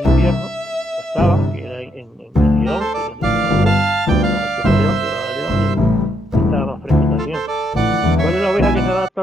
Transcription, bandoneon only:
X:1
M:4/4
L:1/16
Q:1/4=106
K:Cmix
V:1 name="Bandoneon"
z16 | [K:Dm] z2 [GB] [Ac] [Ad]2 [df]3 [fa]3 [dg] [df]3 | [ce]8 z8 | z2 [FA] [Ac] [Ad]2 [d^f]3 [^ce]3 [e^g] [df]3 |]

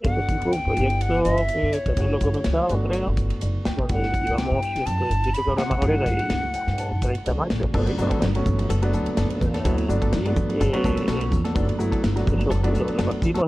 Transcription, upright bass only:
X:1
M:4/4
L:1/16
Q:"Swing 16ths" 1/4=125
K:Glyd
V:1 name="Upright bass" clef=bass
G,,,2 z C,,2 G,, G,,,4 G,,,2 z G,, z C,, | G,,,2 G,,, z C,, z G,,,3 G,,,2 z F,,, z D,, z | G,,,2 z C,,2 G,,2 z F,, z G,,,2 z G,, z C,, | G,,,2 G,,, z C,,2 z G,,2 G,,,2 z C,, z A,,, z |
G,,, z G,,, z G,,,2 G,,,2 F,,,2 D,, z F,,, z E,,2 | D,,2 G,,,2 G,,2 G,,2 G,,, z C,, z B,,,2 E,,2 | G,,, z G,,, z G,,,2 G,,,2 F,,,2 D,, z F,,, z E,,2 |]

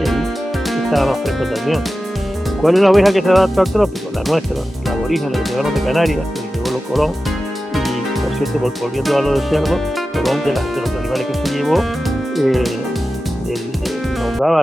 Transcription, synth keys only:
X:1
M:4/4
L:1/16
Q:"Swing 16ths" 1/4=100
K:Gphr
V:1 name="Synth keys"
[B,DFG]3 [B,DFG]2 [B,DFB]6- [B,DFB] z4 | [B,CEG]3 [B,CEG]2 [B,CEG]6- [B,CEG] z4 | [A,CEG]3 [A,CEG]2 [A,CEB]6- [A,CEB] z4 | [A,CEA]3 [A,CEB]2 [A,CEG]6- [A,CEG] z4 |
[B,DFG]3 [B,DFB]2 [B,FGd]6- [B,FGd] z4 | [B,CEG]3 [B,CEA]2 [B,CEG]6- [B,CEG] z4 |]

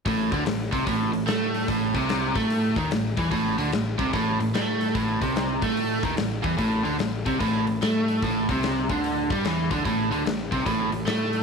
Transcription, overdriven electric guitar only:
X:1
M:4/4
L:1/8
Q:"Swing" 1/4=147
K:Am
V:1 name="Overdriven electric guitar" clef=bass
A,, D, A,, C, A,, A,, A,2 | A,, C,2 A,2 ^D, A,, E, | A,, D, A,, C, A,, A,, A,2 | A,, C,2 A,2 ^D, A,, E, |
A,, D, A,, C, A,, A,, A,2 | A,, C,2 D,2 G, E, D, | A,, D, A,, C, A,, A,, A,2 |]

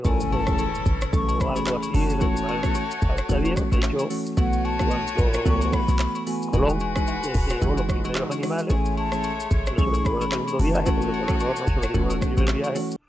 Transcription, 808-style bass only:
X:1
M:4/4
L:1/16
Q:"Swing 16ths" 1/4=111
K:Alyd
V:1 name="808-style bass" clef=bass
A,,,6 G,,,2 B,,,3 A,,,2 z F,,,2- | F,,,6 F,,,2 E,,,3 A,,,2 z3 | B,,,6 A,,,2 C,,3 B,,,2 z3 | E,,,6 D,,,2 F,,,3 E,,,2 z3 |
A,,,6 G,,,2 B,,,3 A,,,2 z F,,,2- | F,,,6 F,,,2 E,,,3 A,,,2 z3 |]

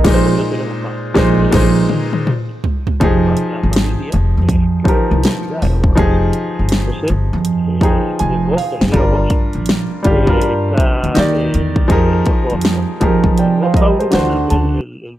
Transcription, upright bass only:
X:1
M:4/4
L:1/16
Q:"Swing 16ths" 1/4=81
K:Fdor
V:1 name="Upright bass" clef=bass
B,,,2 z4 B,,,2 B,,,2 z6 | F,,,2 z A,,,2 z F,,, F,,3 z C,, z2 =E,,,2 | F,,,2 z G,,,2 z G,,, F,,4 z F,,,2 z _G,,, | G,,,2 z B,,,2 z G,,, G,,3 z D,, E,,2 =E,,2 |
F,,2 z F,,2 z F,, F,4 z D,,2 D,,2 |]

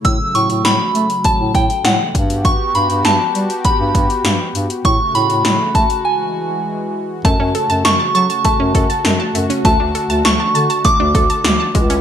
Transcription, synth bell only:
X:1
M:4/4
L:1/16
Q:1/4=100
K:Amix
V:1 name="Synth bell"
e'2 c'2 b4 a2 g2 f3 z | c'2 b2 a4 b4 z4 | c'2 b4 a2 ^g6 z2 | [K:F#m] a4 c'2 c'2 a6 z2 |
a4 c'4 d'6 z2 |]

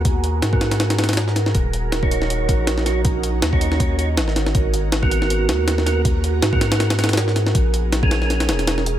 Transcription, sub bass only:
X:1
M:4/4
L:1/8
Q:"Swing 16ths" 1/4=160
K:G#m
V:1 name="Sub bass" clef=bass
D,,2 G,,6 | D,,,4- D,,, A,,,3- | A,,,2 D,,4 G,,,2 | G,,,4- G,,, D,,3- |
D,,2 G,,6 | A,,,4- A,,, E,,,3 |]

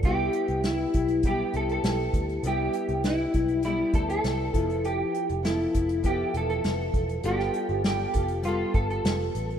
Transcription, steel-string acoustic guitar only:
X:1
M:4/4
L:1/8
Q:1/4=100
K:C
V:1 name="Steel-string acoustic guitar"
[G,B,EG]4 [G,B,EG]4 | [G,B,EG]4 [G,B,EG]3 [F,B,EA]- | [F,B,EA]2 [F,B,EA]2 [F,B,EA]4 | [G,B,FA]2 [G,B,FA] [B,FA] [G,B,FA]4 |]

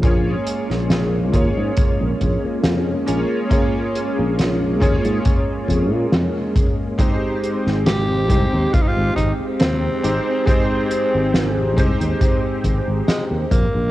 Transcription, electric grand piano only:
X:1
M:4/4
L:1/8
Q:"Swing 16ths" 1/4=69
K:Ab
V:1 name="Electric grand piano"
[B,DFAd]3 [B,DFAd]4 [B,DFAd] | [B,DFAd]3 [B,DFAd]4- [B,DFAd] | [A,CEGc]3 [A,CEGc]4 [A,CEGc] | [A,CEGc]3 [A,CEGc]4 z |]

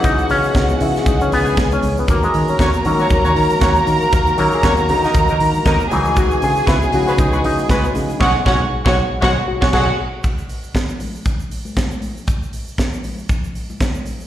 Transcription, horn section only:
X:1
M:4/4
L:1/16
Q:"Swing 16ths" 1/4=118
K:B
V:1 name="Horn section"
z16 | z4 [A,CFc] z2 [A,CFc] z [A,CFc] z2 [A,CFc]2 z2 | z4 [A,CFc] z2 [F,A,DA] z [F,A,DA] z2 [F,A,DA]2 z2 | z4 [G,B,FB] z2 [G,B,FB] z [G,B,FB] z2 [G,B,FB]2 z2 |
[G,CFc]2 [G,CFc]2 z [G,CFc]2 z [G,CFc]2 z [G,CFc] [G,CFc]2 z2 | z16 | z16 |]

